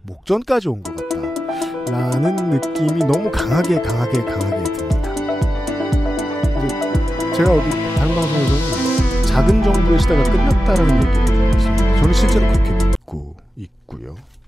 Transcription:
0.84 E2 E3 E4 G4 B4, closed hi-hat
0.98 B4, closed hi-hat
1.10 E4, closed hi-hat
1.23 E4 E5
1.36 D4 E4, closed hi-hat
1.49 E5 G5
1.61 E4, closed hi-hat
1.74 B4
1.86 E4, closed hi-hat
1.99 E4 E5
2.12 D4 E4, closed hi-hat
2.25 E5 G5
2.37 E4, closed hi-hat
2.50 B4
2.62 E4, closed hi-hat
2.75 E4 E5, closed hi-hat
2.87 F#2 D4 E4 A4 C5, closed hi-hat
3.00 A4 E5, closed hi-hat
3.12 E4, closed hi-hat
3.25 C5
3.38 E4, closed hi-hat
3.51 E4 E5
3.63 D4 E4, closed hi-hat
3.76 A4 E5
3.89 E4, closed hi-hat
4.01 C5
4.14 E4, closed hi-hat
4.27 E4 E5
4.40 D4 E4, closed hi-hat
4.52 A4 E5
4.65 E4, closed hi-hat
4.78 C5, closed hi-hat
4.89 G2 D3 D4 E4 F#5 B5, kick, closed hi-hat, riser
5.03 E4 G4, closed hi-hat
5.16 D4, closed hi-hat
5.29 B4 E5
5.41 D4 E4, kick, closed hi-hat
5.55 D5
5.67 D4 E4, closed hi-hat
5.80 E4 G4
5.92 D4, kick, closed hi-hat
6.05 B4 E5
6.17 D4 E4, closed hi-hat
6.31 D5
6.43 D4 E4, kick, closed hi-hat
6.55 E4 G4
6.68 D4, closed hi-hat
6.81 B4 E5, closed hi-hat
6.93 A2 E3 C4 E4, kick, closed hi-hat
7.07 B4, closed hi-hat
7.19 E4, closed hi-hat
7.32 E4 C5
7.45 D4 E4, kick, closed hi-hat
7.58 E5
7.71 E4, closed hi-hat
7.84 B4
7.96 E4, kick, closed hi-hat
8.09 E4 C5
8.22 E4, closed hi-hat
8.34 E3 E5
8.47 B3 E4, kick, closed hi-hat
8.60 B4
8.72 C4 E4, closed hi-hat
8.85 B4 C5, closed hi-hat
8.98 E1 E3 B3 E4 G4 B4, kick, closed hi-hat
9.11 B4, closed hi-hat
9.23 A3 E4, closed hi-hat
9.36 E5
9.49 E4, kick, closed hi-hat
9.62 G5
9.74 G3 E4, closed hi-hat
9.87 B4
9.99 B3 E4, kick, closed hi-hat
10.13 E5
10.25 A3 E4, closed hi-hat
10.38 G5
10.51 G3 E4, kick, closed hi-hat
10.64 B4
10.76 C4 E4, closed hi-hat
10.89 E5, closed hi-hat
11.02 F#1 F#3 B3 E4 A4 C5, kick, closed hi-hat
11.15 A4, closed hi-hat
11.27 A3 E4, closed hi-hat
11.40 C5
11.53 E4, kick, closed hi-hat
11.65 E5
11.78 G3 E4, closed hi-hat
11.91 A4
12.03 B3 E4, kick, closed hi-hat
12.17 C5
12.29 A3 E4, closed hi-hat
12.42 E5
12.54 F#3 E4, kick, closed hi-hat
12.67 A4
12.80 E4, closed hi-hat

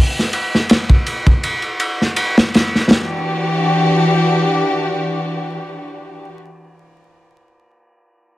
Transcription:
0.19 snare
0.33 ride
0.55 snare
0.69 snare, ride
0.90 kick
1.06 ride
1.27 kick
1.43 ride
1.62 ride
1.80 ride
2.02 snare
2.16 ride
2.38 snare
2.54 snare, ride
2.75 snare
2.90 E3 D4 F#4 G4, snare

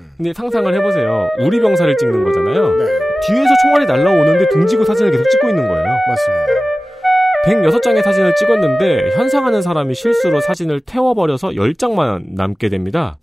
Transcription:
0.49 A#4
0.64 C5
0.78 D5
1.07 D#5
1.37 C5
1.51 A#4
1.65 C5
1.97 A#4
2.11 F#4
2.24 G4
2.55 A4
2.88 C5
3.00 D5
3.16 D#5
3.45 F#5
3.76 D5
3.90 C5
4.06 D5
4.34 C5
4.51 G4
4.64 A4
4.95 A#4
5.25 C5
5.40 D5
5.55 D#5
5.85 F#5
6.16 D5
6.47 A#4 C5
6.55 C5 D#5
6.61 D5
7.04 F#5
7.35 D5
7.66 A#4
7.82 C5
7.96 D5
8.56 D#5
8.84 C5
10.04 A#4
10.20 C5
10.33 D5

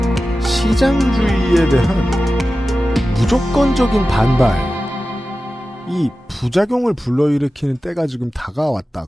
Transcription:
Already playing: A#1 C3 F3 A#3 C4 F4
0.03 closed hi-hat
0.16 F3, finger snap, kick, closed hi-hat
0.44 F4, closed hi-hat, low woodblock
0.49 A#4
0.71 F3, kick, closed hi-hat
1.00 C4, closed hi-hat
1.27 F3, kick, closed hi-hat, low woodblock
1.55 F3, closed hi-hat
1.71 closed hi-hat
1.84 F3, kick, closed hi-hat
2.12 A#4, closed hi-hat, low woodblock
2.27 closed hi-hat
2.40 C4, finger snap, kick, closed hi-hat
2.68 A#4, closed hi-hat
2.95 F1 C3 F3, kick, snare
3.05 G#3
3.12 F4
3.22 F1 F3 G4, kick, crash

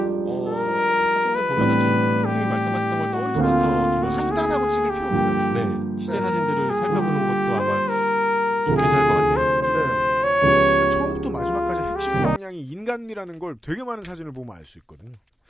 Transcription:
Already playing: F2 F3 G3 G#3 D4 D#4 F4 G4
0.46 A#4
1.35 B4
1.56 A2 E3 G3 B3 C4
1.61 D4
2.25 G4
3.13 F#4
3.34 D2 D3 A#3
3.39 C4 F5
3.43 F4
4.03 F#4
4.31 G#4
4.90 G4
5.11 G2 D3 F3 A#3
5.16 G5
6.08 A#4
6.70 G#4
6.89 D3 G3 F4
7.00 G4
7.59 C5
7.89 A#4
8.66 D2 C3 D3 F3
8.71 G#4
8.77 G#4
9.36 C5
9.62 C5
10.23 C#5
10.42 C#2 C#3 F3 B3
10.46 G4
11.37 F4
11.96 G4
12.14 C2 C3
12.19 D#3 A#3
12.24 D#4 D5

